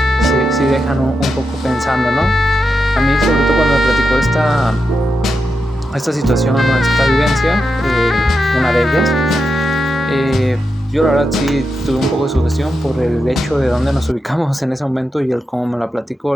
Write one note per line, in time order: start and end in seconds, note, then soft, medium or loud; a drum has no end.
0.00 0.19 C2 medium
0.00 0.23 A3 soft
0.00 0.20 C4 soft
0.00 0.24 D#4 soft
0.00 0.24 G4 soft
0.00 0.25 A4 medium
0.00 0.93 A4 medium
0.19 2.18 D2 medium
0.19 2.20 A#3 medium
0.19 2.22 C4 medium
0.19 brush sweep soft
0.19 snare soft
0.24 2.23 D4 medium
0.24 2.25 F#4 soft
0.30 2.26 A4 medium
1.22 brush sweep soft
1.22 snare medium
1.22 hi-hat pedal medium
1.64 2.64 A4 medium
2.21 4.18 G1 medium
2.21 brush sweep soft
2.63 2.98 A#4 medium
2.97 3.30 G#4 medium
3.21 6.20 A#3 medium
3.21 6.24 D4 soft
3.21 4.88 F4 soft
3.21 4.89 G4 medium
3.21 brush sweep soft
3.21 snare soft
3.21 hi-hat pedal medium
3.26 4.90 A#4 medium
3.26 4.93 A#4 medium
4.23 5.87 A#1 medium
4.23 brush sweep soft
4.89 6.24 F4 soft
4.89 6.25 G4 soft
4.89 6.25 A#4 soft
4.89 6.26 C5 soft
5.24 brush sweep soft
5.24 snare medium
5.24 hi-hat pedal medium
5.91 muted upright bass stroke soft
6.22 8.23 A#1 medium
6.22 8.26 A#3 medium
6.22 8.28 C#4 soft
6.22 brush sweep soft
6.27 8.29 F4 soft
6.27 8.30 G#4 soft
6.33 8.32 C5 medium
6.57 6.83 C5 medium
6.82 7.10 A#4 medium
7.09 7.37 A4 medium
7.26 brush sweep soft
7.26 snare soft
7.26 hi-hat pedal soft
7.36 7.62 G#4 medium
7.60 7.83 C4 medium
7.82 8.12 F4 medium
8.11 8.38 G#4 medium
8.27 10.27 D#2 medium
8.27 brush sweep soft
8.27 snare soft
8.36 8.64 G4 medium
8.62 8.86 F4 medium
8.84 9.15 D#4 medium
8.97 10.32 A#3 medium
8.97 10.32 C#4 soft
8.97 10.32 F4 soft
8.97 10.33 G4 soft
8.97 10.33 C5 medium
9.13 9.40 D4 medium
9.30 brush sweep soft
9.30 snare soft
9.30 hi-hat pedal medium
9.38 10.36 C#4 medium
10.32 11.97 G#1 medium
10.32 brush sweep soft
10.32 snare soft
11.01 14.12 A#3 medium
11.01 12.00 D#4 soft
11.01 12.01 F4 soft
11.01 12.03 G#4 soft
11.01 14.12 C5 medium
11.34 brush sweep soft
11.34 snare medium
11.34 hi-hat pedal medium
12.01 14.12 D#4 soft
12.01 14.12 F4 soft
12.01 14.12 G#4 medium
12.01 muted upright bass stroke soft
12.01 snare soft
12.35 13.32 D#2 medium
12.35 brush sweep soft
13.36 14.12 D2 medium
13.36 brush sweep soft
13.36 snare medium
13.36 hi-hat pedal medium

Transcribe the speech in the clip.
sí, sí dejan un, un poco pensando, ¿no? A mí sobre todo cuando me platicó esta esta situación o esta vivencia, eh, una de ellas. Eh, yo la verdad sí tuve un poco de sugestión por el hecho de dónde nos ubicamos en ese momento y el cómo me la platicó.